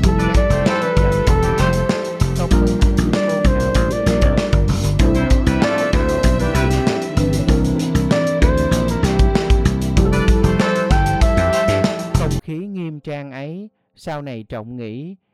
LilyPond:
<<
  \new Staff \with { instrumentName = "Flugelhorn" } { \time 4/4 \key c \major \tempo 4 = 97 a'8 d''8 c''16 b'8. a'8 c''4 r8 | r4 d''8 c''8. d''16 d''4 r8 | r4 d''8 c''8. b'16 g'4 r8 | r4 d''8 c''8. bes'16 g'4 r8 |
r4 c''8 g''8 e''4. r8 | }
  \new Staff \with { instrumentName = "Horn section" } { \time 4/4 \key c \major r16 <d' b' d''>16 r16 <a g' c''>16 <e c' a'>8 r8. <e c' g'>16 <a g' c''>16 r4 r16 | r1 | r16 <g e' c''>16 r16 <g e' b'>16 <a f' a'>8 r8. <e d' g'>16 <g e' b'>16 r4 r16 | r1 |
r16 <d' b' d''>16 r16 <a g' c''>16 <e c' a'>8 r8. <e c' g'>16 <a g' c''>16 r4 r16 | }
  \new Staff \with { instrumentName = "String section" } { \time 4/4 \key c \major << { <g a' e''>1 | bes1 | <g c' e''>1 | <c bes e'>1 |
<g e' a'>1 | } \\ { g'1 | d'1 | d'1~ | d'1 |
g'1 | } >> }
  \new Staff \with { instrumentName = "Tine electric piano" } { \time 4/4 \key c \major <f g e' g' a'>1 | <g d' f' bes'>2~ <g d' f' bes'>8 <g d' f' bes'>4. | <c' d' e' c''>2.~ <c' d' e' c''>8 <e c' d' b'>8 | <e c' d' bes'>1 |
<f g e' g' a'>1 | }
  \new Staff \with { instrumentName = "Slap bass" } { \clef bass \time 4/4 \key c \major f,,8 r16 f,,16 r8 g,,8 e,,8 f,,8 r8 f,,8 | bes,,8 r16 bes,,16 r8 c,8 a,,16 r16 bes,,16 c,16 r16 g,,16 f,,16 g,,16 | c,8 r16 c,16 r8 d,8 b,,8 c,8 r8 g,,8 | c,8 r16 c,16 r8 d,8 bes,,8 c,8 r8 c,8 |
f,,8 r16 f,,16 r8 g,,8 r16 f,16 r16 g,16 r8 f,,8 | }
  \new DrumStaff \with { instrumentName = "Drums" } \drummode { \time 4/4 <hh bd>16 hh16 <hh bd>16 hh16 sn16 hh16 <hh bd>16 hh16 <hh bd>16 hh16 <hh sn>16 hh16 sn16 hh16 hh16 hh16 | <hh bd>16 hh16 <hh bd>16 hh16 sn16 hh16 <hh bd>16 hh16 <hh bd>16 hh16 <hh sn>16 <hh bd>16 sn16 <hh bd>16 hho16 hh16 | <hh bd>16 hh16 <hh bd>16 hh16 sn16 hh16 <hh bd sn>16 hh16 <hh bd>16 hh16 hh16 <hh sn>16 sn16 hh16 hh16 hh16 | <hh bd>16 hh16 hh16 hh16 sn16 hh16 <hh bd>16 hh16 hh16 hh16 <hh sn>16 <hh bd>16 sn16 <hh bd>16 hh16 hh16 |
<hh bd>16 hh16 <hh bd>16 hh16 sn16 hh16 <hh bd sn>16 hh16 <hh bd>16 hh16 hh16 <hh sn>16 sn16 hh16 hh16 hh16 | }
>>